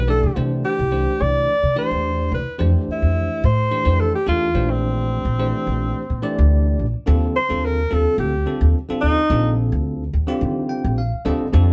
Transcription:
0.00 0.19 B1 medium
0.07 0.29 E3 medium
0.07 0.29 A3 medium
0.07 0.29 D4 medium
0.07 0.29 G4 medium
0.07 0.35 A4 medium
0.07 0.29 D5 medium
0.23 0.35 C3 medium
0.35 0.62 C3 medium
0.35 0.78 E3 medium
0.35 0.78 A3 medium
0.35 0.78 D4 medium
0.35 0.78 G4 medium
0.35 0.78 C5 medium
0.65 1.23 G4 medium
0.79 1.04 C2 medium
0.91 1.54 E3 medium
0.91 1.54 A3 medium
0.91 1.54 D4 medium
0.91 1.54 G4 medium
0.91 1.54 C5 medium
1.21 1.45 C2 medium
1.21 1.77 D5 loud
1.63 1.75 C3 medium
1.75 2.38 E3 medium
1.75 2.38 A3 medium
1.75 2.38 D4 medium
1.75 2.38 G4 medium
1.75 2.29 C5 medium
1.75 2.38 D5 medium
1.91 2.28 E2 medium
2.32 2.45 C2 medium
2.32 2.59 B4 medium
2.58 2.73 F2 medium
2.58 3.41 E3 medium
2.58 3.42 A3 medium
2.58 3.42 D4 medium
2.58 3.42 G4 medium
2.58 3.42 C5 medium
2.88 muted upright bass stroke soft
2.92 3.47 E4 medium
3.02 3.27 F2 medium
3.44 3.69 A2 medium
3.44 4.02 C5 loud
3.71 3.82 E3 medium
3.71 3.82 A3 medium
3.71 3.82 D4 medium
3.71 3.82 G4 medium
3.71 3.82 C5 medium
3.84 4.11 F2 medium
3.84 4.16 E3 medium
3.84 4.16 A3 medium
3.84 4.17 D4 medium
3.84 4.17 G4 medium
3.84 4.16 C5 medium
4.00 4.15 A4 medium
4.15 4.27 G4 medium
4.26 4.52 E2 medium
4.26 4.48 E3 medium
4.26 4.48 A3 medium
4.26 4.48 D4 medium
4.26 4.72 F4 medium
4.26 4.48 G4 medium
4.26 4.48 A4 medium
4.54 5.18 A#1 medium
4.54 5.22 E3 medium
4.54 5.23 A3 medium
4.54 5.23 D4 medium
4.54 5.23 G4 medium
4.54 5.23 C5 medium
4.70 6.79 C4 medium
5.25 5.50 A#1 medium
5.39 6.01 E3 medium
5.39 6.01 A3 medium
5.39 6.01 D4 medium
5.39 6.01 G4 medium
5.39 6.01 C5 medium
5.67 5.92 A#1 medium
6.10 6.21 A#2 medium
6.22 6.85 E3 medium
6.22 6.85 A3 medium
6.22 6.85 D4 medium
6.22 6.85 G4 medium
6.22 6.85 D5 medium
6.38 6.75 D2 medium
6.79 6.92 A#1 medium
7.06 7.32 D#2 loud
7.06 7.37 D3 medium
7.06 7.38 G3 medium
7.06 7.38 C4 medium
7.06 7.38 F4 medium
7.06 7.38 A4 medium
7.36 7.67 C5 medium
7.49 7.87 D#2 medium
7.49 7.80 D3 medium
7.49 7.80 G3 medium
7.49 7.80 C4 medium
7.49 7.80 F4 medium
7.49 7.80 A4 medium
7.65 7.95 A#4 medium
7.90 8.05 D#2 medium
7.90 8.32 D3 medium
7.90 8.32 G3 medium
7.90 8.32 C4 medium
7.90 8.32 F4 medium
7.90 8.32 A4 medium
7.90 8.19 A4 medium
8.18 8.43 D2 medium
8.18 8.71 G4 medium
8.46 8.77 D3 medium
8.46 8.77 G3 medium
8.46 8.77 C4 medium
8.46 8.77 F4 medium
8.46 8.78 A4 medium
8.61 8.73 D#2 medium
8.89 9.20 D3 medium
8.89 9.20 G3 medium
8.89 9.20 C4 medium
8.89 9.20 F4 medium
8.89 9.20 A4 medium
8.89 muted upright bass stroke soft
9.01 9.16 D#2 medium
9.01 9.54 D#4 loud
9.30 9.68 A#1 loud
9.30 10.03 D3 medium
9.30 10.03 G3 medium
9.30 10.03 C4 medium
9.30 10.03 F4 medium
9.30 10.03 A4 medium
9.72 10.09 D2 medium
10.13 10.27 D#2 medium
10.27 10.99 D3 medium
10.27 10.99 G3 medium
10.27 11.00 C4 medium
10.27 11.00 F4 medium
10.27 11.00 G4 medium
10.41 10.66 D#3 medium
10.69 10.95 G5 medium
10.84 11.09 A#1 medium
10.98 11.24 F5 medium
11.13 muted upright bass stroke soft
11.25 11.39 D#2 medium
11.25 11.46 D3 medium
11.25 11.46 G3 medium
11.25 11.46 C4 medium
11.25 11.47 F4 medium
11.25 11.47 A4 medium
11.25 11.52 D#5 medium
11.41 muted upright bass stroke soft
11.53 11.72 F2 loud
11.53 11.72 D3 medium
11.53 11.72 G3 medium
11.53 11.72 C4 medium
11.53 11.72 F4 medium
11.53 11.72 A4 medium

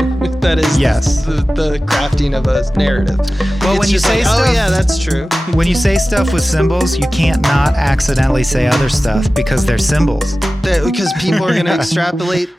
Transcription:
0.00 0.39 B1 loud
0.00 0.20 C4 medium
0.00 1.06 G4 medium
0.21 0.41 C4 medium
0.42 0.65 C2 loud
0.42 1.06 C4 medium
0.42 kick medium
0.63 0.74 C3 loud
0.63 1.06 E4 medium
0.63 clap loud
0.74 0.85 C2 loud
0.74 kick loud
0.85 1.05 C2 loud
0.85 1.06 E5 medium
0.85 kick medium
1.06 1.37 D1 loud
1.06 1.26 D3 medium
1.06 kick loud
1.27 1.69 D3 medium
1.38 1.82 D1 loud
1.38 kick medium
1.49 2.77 D4 medium
1.70 1.91 D3 medium
1.81 1.98 A2 loud
1.91 2.12 D3 medium
1.91 clap loud
1.97 2.12 D1 loud
2.13 2.43 D1 loud
2.13 2.77 D3 medium
2.13 kick medium
2.34 2.77 A3 medium
2.45 2.55 D1 loud
2.45 kick loud
2.55 2.76 D1 loud
2.55 2.76 D5 medium
2.77 2.97 G1 loud
2.77 2.97 G3 loud
2.87 cross-stick medium
2.98 3.08 G1 loud
2.98 3.39 G3 medium
3.08 3.80 G1 loud
3.08 kick medium
3.19 4.47 D4 medium
3.40 3.61 G3 medium
3.40 cross-stick medium
3.62 3.82 G3 medium
3.62 clap medium
3.83 4.14 G1 loud
3.83 4.47 G3 medium
3.83 kick medium
4.04 4.47 B3 medium
4.04 clap loud
4.15 4.25 G1 loud
4.15 kick loud
4.25 4.46 G2 loud
4.25 4.47 G5 medium
4.25 kick medium
4.47 4.70 E1 loud
4.47 4.67 E3 loud
4.47 kick loud
4.47 closed hi-hat medium
4.68 4.78 E2 loud
4.68 5.09 E3 medium
4.68 closed hi-hat medium
4.75 5.20 B1 loud
4.75 kick medium
4.75 closed hi-hat medium
4.82 closed hi-hat soft
4.89 6.17 E4 medium
5.10 5.31 E3 medium
5.10 closed hi-hat medium
5.32 5.52 E3 medium
5.32 clap loud
5.32 closed hi-hat medium
5.53 5.76 E1 loud
5.53 6.17 E3 medium
5.53 kick medium
5.63 closed hi-hat medium
5.74 5.84 B1 loud
5.74 6.17 B3 medium
5.85 5.95 E1 loud
5.85 kick loud
5.96 6.16 E1 loud
5.96 6.17 E5 medium
5.96 closed hi-hat medium
6.17 6.37 C2 loud
6.17 6.37 C4 medium
6.17 closed hi-hat medium
6.28 cross-stick medium
6.38 7.20 B1 loud
6.38 6.80 C4 medium
6.38 closed hi-hat medium
6.45 closed hi-hat medium
6.52 closed hi-hat soft
6.60 7.87 G4 medium
6.81 7.01 C4 medium
6.81 cross-stick medium
6.81 closed hi-hat medium
7.02 7.22 C4 loud
7.02 closed hi-hat medium
7.23 7.46 C2 loud
7.23 7.87 C4 medium
7.23 kick medium
7.34 closed hi-hat medium
7.44 7.55 C3 loud
7.44 7.87 E4 medium
7.44 clap loud
7.55 7.65 C2 loud
7.55 kick loud
7.66 7.86 C2 loud
7.66 7.87 E5 medium
7.66 kick medium
7.66 closed hi-hat medium
7.87 8.18 D1 loud
7.87 8.07 D3 medium
7.87 kick loud
7.87 closed hi-hat medium
8.08 8.50 D3 medium
8.08 closed hi-hat medium
8.16 8.63 D1 loud
8.16 kick loud
8.16 closed hi-hat medium
8.23 closed hi-hat soft
8.30 9.57 D4 medium
8.51 8.71 D3 medium
8.51 closed hi-hat medium
8.62 8.79 A2 loud
8.72 8.93 D3 medium
8.72 clap loud
8.72 closed hi-hat medium
8.78 8.93 D1 loud
8.94 9.24 D1 loud
8.94 9.58 D3 medium
8.94 kick medium
9.04 closed hi-hat medium
9.15 9.57 A3 medium
9.25 9.36 D1 loud
9.25 kick loud
9.36 9.57 D1 loud
9.36 9.57 D5 medium
9.36 closed hi-hat medium
9.57 9.78 G1 loud
9.57 9.77 G3 loud
9.57 closed hi-hat medium
9.68 cross-stick medium
9.79 9.89 G1 loud
9.79 10.20 G3 medium
9.79 closed hi-hat medium
9.84 closed hi-hat medium
9.89 10.61 G1 loud
9.89 kick medium
9.89 closed hi-hat medium
9.95 closed hi-hat medium
10.00 11.28 D4 medium
10.21 10.41 G3 medium
10.21 cross-stick medium
10.21 closed hi-hat medium
10.43 10.63 G3 medium
10.43 clap medium
10.43 closed hi-hat medium
10.64 10.84 G1 loud
10.64 11.28 G3 medium
10.64 kick medium
10.74 closed hi-hat medium
10.85 11.28 B3 medium
11.06 11.28 G5 medium
11.28 11.48 E3 loud
11.49 11.90 E3 medium
11.70 12.37 E4 loud
11.91 12.12 E3 medium
12.13 12.33 E3 medium
12.34 12.37 E3 medium

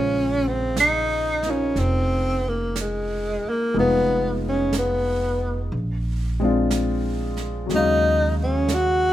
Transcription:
0.00 1.72 A#1 medium
0.00 3.77 C#3 soft
0.00 3.73 G#3 soft
0.00 0.50 C#4 medium
0.00 1.47 F4 soft
0.00 3.75 C5 soft
0.48 0.78 C4 medium
0.77 1.52 D#4 medium
0.77 brush sweep soft
0.77 snare soft
0.77 hi-hat pedal soft
1.43 3.75 A#3 soft
1.43 snare soft
1.48 1.81 C#4 medium
1.48 3.76 D#4 soft
1.48 3.77 F4 soft
1.76 3.40 F1 medium
1.76 2.50 C4 medium
1.76 brush sweep soft
1.76 snare soft
2.49 2.78 A#3 medium
2.76 brush sweep soft
2.76 snare soft
2.76 hi-hat pedal soft
2.81 3.51 G#3 medium
3.44 muted upright bass stroke soft
3.49 3.78 A#3 medium
3.74 5.68 F1 medium
3.74 5.72 G#3 soft
3.74 5.72 B3 soft
3.74 5.74 D#4 soft
3.74 brush sweep soft
3.78 4.41 B3 medium
3.78 5.74 F4 medium
4.49 4.75 C#4 medium
4.73 brush sweep soft
4.73 snare soft
4.73 hi-hat pedal soft
4.79 5.71 B3 medium
5.72 7.65 A#1 medium
5.72 brush sweep soft
6.40 7.69 G#3 medium
6.40 7.70 C4 medium
6.40 7.71 D4 medium
6.44 7.72 F4 medium
6.71 brush sweep soft
6.71 snare soft
6.71 hi-hat pedal soft
7.37 snare soft
7.66 9.12 D#2 medium
7.66 9.12 F#3 soft
7.66 9.12 G#3 soft
7.66 brush sweep soft
7.66 snare soft
7.74 9.12 C#3 soft
7.74 8.36 D#4 medium
7.74 9.12 F5 soft
8.43 8.76 C#4 medium
8.68 brush sweep soft
8.68 snare soft
8.68 hi-hat pedal soft
8.74 9.12 F#4 medium

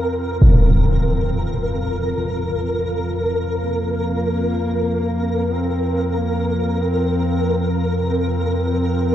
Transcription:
0.00 9.14 F2 medium
0.00 9.14 F3 medium
0.00 0.36 C4 medium
0.00 9.14 C4 medium
0.00 9.14 F4 medium
0.00 9.14 A#4 medium
0.00 9.14 F5 medium
0.40 2.28 C4 medium
0.40 impact medium
3.60 5.55 A#3 loud
5.53 6.19 C4 medium
6.18 6.83 A#3 medium
6.82 7.77 C4 medium
8.09 9.14 C4 loud

